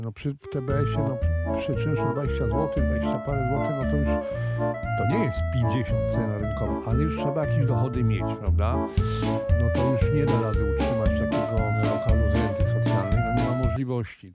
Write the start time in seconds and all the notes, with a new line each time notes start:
0.43 G4
0.68 A1 A4
0.94 A3 C#4 E4 C#5
1.21 E2 D5
1.46 A3 C#4 E4
1.50 C#5
1.73 A1 A#4
1.97 A3 C#4 E4
2.14 A4
2.25 C#2 A#4
2.51 A3 C#4 E4 C#5
2.77 D2 D5
3.02 A3 D4 F4 E5
3.28 A1 F5
3.54 A3 D4 F4 E5
3.81 D2 D5
4.05 A3 D4 F4
4.21 C#5
4.31 A#1 D5
4.58 A3 D4 F4 D5
4.74 E5
4.83 A1 F5
5.10 A3 C#4 E4 E5
5.36 E2
5.62 A3 C#4 E4 D5
5.87 A1 C#5
6.13 A3 C#4 E4 D5
6.39 C#2 E5
6.65 A3 C#4 E4 G4
6.91 D2 A4
7.17 A3 D4 F4 C#5
7.43 A#1 D5
7.62 A#4
7.69 A3 D4 F4 A4
7.93 A1
8.19 A3 C#4 E4
8.46 E2
8.71 A3 C#4 E4 G4
8.97 A1 A4, kick
9.22 A3 C#4 E4 C#5, snare
9.49 E2 D5, kick
9.75 A3 C#4 E4 C#5, snare
10.01 A1 A#4, kick
10.27 A3 C#4 E4, snare
10.42 A4
10.54 C#2 A#4, kick
10.78 A3 C#4 G4 C#5, snare
11.06 D2 D5, kick
11.30 A3 D4 F4 E5, snare
11.57 A1 F5, kick
11.83 A3 D4 F4 E5, snare
12.09 D2 D5, kick
12.34 A3 D4 F4, snare
12.50 C#5
12.60 A#1, kick
12.65 D5
12.86 A3 D4 E4 D5, snare
13.03 E5
13.12 A1, kick
13.16 F5
13.37 A3 C#4 E4, snare
13.43 E5
13.63 E2, kick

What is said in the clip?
No przy, w TBS-ie no, przy czynszu 20 zł, 20 parę złotych, no to już to nie jest 50 cena rynkowa, ale już trzeba jakieś dochody mieć, prawda? No to już nie da rady utrzymać takiego lokalu z renty socjalnej, no nie ma możliwości.